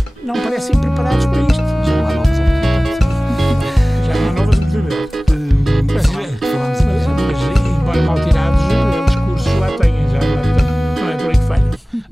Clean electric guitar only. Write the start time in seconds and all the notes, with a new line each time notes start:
0.34 D#4 G#4 B4
1.10 D#4 F#4 A#4
1.33 D#4 F#4 A#4
1.87 D#4 F#4 A#4
2.09 D#4 F#4 A#4
2.63 E4 G#4 C#5
2.85 E4 G#4 C#5
3.38 E4 G#4 C#5
3.61 E4 G#4 C#5
4.14 D#4 G#4 B4
4.37 D#4 G#4 B4
4.90 D#4 G#4 B4
5.13 D#4 G#4 B4
5.66 D#4 G#4 B4
5.89 D#4 G#4 B4
6.42 D#4 G#4 B4
7.18 D#4 F#4 A#4
7.41 D#4 F#4 A#4
7.94 D#4 F#4 A#4
8.16 D#4 F#4 A#4
8.70 E4 G#4 C#5
8.92 E4 G#4 C#5
9.46 E4 G#4 C#5
9.68 E4 G#4 C#5
10.21 D#4 G#4 B4
10.43 D#4 G#4 B4
10.96 D#4 G#4 B4
11.19 D#4 G#4 B4
11.73 D#4 G#4 B4